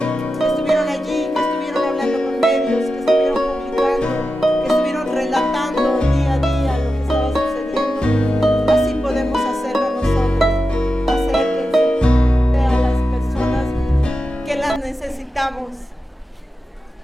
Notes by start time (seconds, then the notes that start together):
Already playing: C#5
0.00 B2 D#3 F#3 C#4 D#4 B4
0.41 D#5
0.67 F#3 C#4 D#4 B4 D#5
1.08 F#3 C#4 D#4 B4
1.35 F#3 C#4 D#4 B4
1.74 F#3 C#4 D#4 B4 C#5
2.01 A#3 C#4 F#4 A#4
2.43 E5
2.67 A#3 C#4 F#4 A#4
3.06 C#4 F#4 A#4 D#5
3.33 A#3 C#4 F#4 A#4 C#5
3.72 C#4 F#4 A#4
3.78 C#5
4.01 B2 D#3 F#3 B3 D#4 B4
4.43 D#5
4.66 F#3 B3 D#4 B4 D#5
5.06 F#3 B3 D#4 B4
5.33 F#3 B3 D#4 B4
5.74 F#3 B3 D#4 B4 C#5
6.00 C#2 C#3 E3 G#3 C#4 G#4
6.43 E5
6.67 G#3 C#4 G#4
7.08 G#3 C#4 D#4 G#4 D#5
7.34 G#3 C#4 D#4 G#4 C#5
7.73 G#3 C#4 D#4 G#4 C#5
8.02 G#1 G#2 D#3 G#3 B3 D#4 G#4
8.43 D#5
8.68 G#3 B3 D#4 G#4 D#5
9.10 G#3 B3 D#4 G#4
9.35 G#3 B3 D#4 B4
9.39 G#4
9.75 C#5
10.02 F#1 F#3 C#4 E4 A#4
10.41 E5
10.69 F#3 C#4 E4 A#4
11.08 C#4 E4 A#4 F#5
11.34 F#3 C#4 E4 A#4 E5
11.74 E4 A#4 D#5
11.78 C#4
12.01 B1 B2 D#3 F#3 B3 D#4 B4
12.69 F#3 B3 D#4 B4
13.35 G#1 F#3 B3 D#4
13.40 B4
13.54 A#1
13.75 B1
13.88 C#2
14.03 C#3 G#3 C#4 E4 G#4
14.70 G#3 C#4 E4 E5